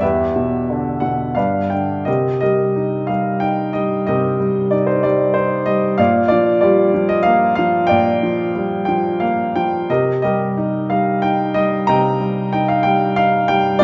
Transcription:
0.01 E2 G4 B4 E5
0.36 B2
0.70 D3
1.00 B2 F#5
1.35 G2 B4 D5 F5
1.70 D3 G5
2.05 C3 G4 A#4 D#5
2.41 G3 G4 A#4 D#5
2.76 D#4
3.07 G3 F5
3.40 D#4 G5
3.73 G3 D#5
4.07 C3 G4 A#4 D#5
4.40 G3
4.71 D#4 D5
4.87 C5
5.03 G3 D5
5.34 D#4 C5
5.66 G3 D#5
5.98 A#2 D5 F5
6.28 F3 D5
6.61 G3 F4 G4 D5
6.94 F3
7.09 D#5
7.23 A#3 F5
7.55 F3 F5
7.87 D5 G5
7.91 A#2
8.23 F3
8.55 G3
8.85 F3 G5
9.20 A#3 F5
9.56 F3 G5
9.90 C3 G4 A#4 D#5
10.22 G3 G4 A#4 D#5
10.57 D#4
10.90 G3 F5
11.22 D#4 G5
11.54 G3 D#5
11.87 C3 D#5 G5 A#5
12.21 G3
12.53 D#4 G5
12.68 F5
12.83 G3 G5
13.16 D#4 F5
13.48 G3 G5
13.79 F4 G4 D5

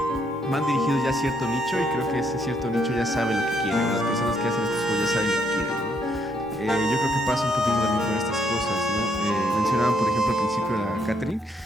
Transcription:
Already playing: D#3 G4 C6
0.09 C#4
0.42 G4
0.61 C6
0.75 A#3
0.91 A#5
1.09 C#4
1.41 G4 A#5
1.74 D#3 G4
2.07 C#4
2.41 G4
2.73 A#3 G5
3.07 C#4
3.39 G4
3.71 A#2 F3 G#3 D4 G#4 F5
4.02 D5
4.06 G#3
4.35 G#4 A#4
4.70 F3
5.03 G#3
5.36 D4
5.68 D#3 G4
6.01 C#4
6.34 G4
6.67 D#3 F5 G5 A#5
7.01 C#3
7.33 C3 D#5
7.65 A#2 F3 G#3 G#4
7.99 G#3 A#4
8.31 G#4 C#5
8.64 F3 C#5
8.98 G#3
9.30 G#4 C5
9.62 F2 F3 A3 D#4 A4
9.96 A3
10.29 A4
10.61 F3
10.95 A3

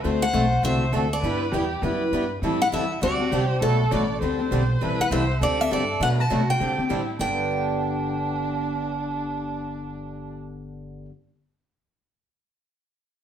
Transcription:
0.03 D2 D3 A3 C4 F#4 A4 C5
0.22 F#5
0.33 B1 D3 A3 C4 F#4 A4
0.63 C2 D3 A3 C4 F#4 A4 E5
0.93 D2 D3 A3 C4 F#4 A4
1.13 D5
1.22 G2 G3 B3 E4 G4 B4
1.52 E2 G3 B3 E4 G4
1.82 F#2 G3 B3 E4 G4 B4
2.12 G2 G3 B3 E4 G4
2.42 A2 E3 G3 C4 E4 A4
2.62 F#5
2.72 E2 E3 G3 C4 E4 A4 E5
3.02 D2 D3 G3 C4 D4 F#4 G4 D5
3.20 C4 D4 G4
3.31 C2 D3 G3 C4 D4 G4
3.50 C5
3.61 B1 B2 F#3 A3 D4 F#4 A4 B4
3.91 A1 B2 F#3 A3 D4 F#4 B4 D5
4.21 D2 D3 G3 C4 D4 G4 C5
4.39 C4 D4 G4
4.51 B1 D3 G3 C4 D4 G4
4.81 A1 E3 G3 C4 E4 A4 B4
4.99 F#5, muted upright bass stroke
5.10 C2 E3 G3 C4 E4 A4 C5 E5
5.41 D2 D3 G3 C4 D4 G4 A4 D5
5.58 C4 D4 G4 E5
5.70 G2 D3 G3 C4 D4 G4 D5
6.00 B2 F#3 A3 D4 F#4 B4 F#5
6.20 A5
6.30 B2 C3 F#3 A3 D4 F#4 B4
6.50 G5
6.60 D3 G3 C4 D4 G4
6.77 C4 D4 G4, muted upright bass stroke
6.89 A2 D3 G3 C4 D4 E4 G4
7.19 G1 G2 D3 B3 D4 G4 G5

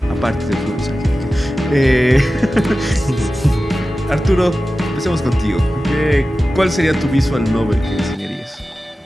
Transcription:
Already playing: E1 D3 E3 G#3 C#4 E4
0.00 E3 B3 D4 G#4
0.14 snare
0.25 E1 B3 D4 G#4, closed hi-hat
0.40 closed hi-hat
0.52 E3 B3 D4 G#4, snare, closed hi-hat
0.66 closed hi-hat
0.78 G#1 B3 D4 G#4, closed hi-hat
1.05 B1 E3 B3 D4 G#4, kick, closed hi-hat
1.31 C#2 B3 D4 G#4, kick, closed hi-hat
1.57 D2 E3 B3 D4 G#4, snare, closed hi-hat
1.84 C#2 B3 D4 G#4, kick, closed hi-hat
2.11 A1 C#3 A3 E4 G#4 C#5, kick, closed hi-hat
2.38 E4 G#4 C#5, closed hi-hat
2.52 G#1, closed hi-hat
2.64 A3 E4 G#4 C#5, snare, closed hi-hat
2.91 C#2 G#4 C#5, kick, closed hi-hat
2.95 E4
3.17 B1 A3 E4 G#4, closed hi-hat
3.22 C#5
3.44 A1 E4 G#4 C#5, kick, closed hi-hat
3.70 G#1 A3 E4 G#4 C#5, snare, closed hi-hat
3.97 G#1 G#4 C#5, closed hi-hat
4.02 E4
4.24 A1 A3 B3 E4 G#4 C#5, kick, closed hi-hat
4.51 A1 E4 G#4 C#5, closed hi-hat
4.67 closed hi-hat
4.79 A3 E4 G#4 C#5, snare, closed hi-hat
5.05 E1 E4 G#4 C#5, closed hi-hat
5.32 G#1 A3 E4 G#4 C#5, kick, closed hi-hat
5.59 A1 E4 G#4 C#5, kick, closed hi-hat
5.85 B1 A3 E4 G#4 C#5, snare, closed hi-hat
6.12 A1 G#4 C#5, kick, closed hi-hat
6.16 E4
6.39 E1 D3 E3 G#3 B3 D4 E4 G#4, kick, closed hi-hat
6.65 B3 D4 G#4, closed hi-hat
6.81 E1, closed hi-hat
6.92 E3 B3 D4 G#4, snare, closed hi-hat
7.19 A1 D4 G#4, kick, closed hi-hat
7.23 B3
7.45 G#1 E3 B3 D4 G#4, closed hi-hat
7.72 F#1 B3 D4 G#4, kick, closed hi-hat
7.99 E1 E3 B3 D4 G#4, snare, closed hi-hat

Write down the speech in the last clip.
Aparte de Furros, Angélica. Arturo, empecemos contigo. ¿Qué, ¿Cuál sería tu visual novel que diseñarías?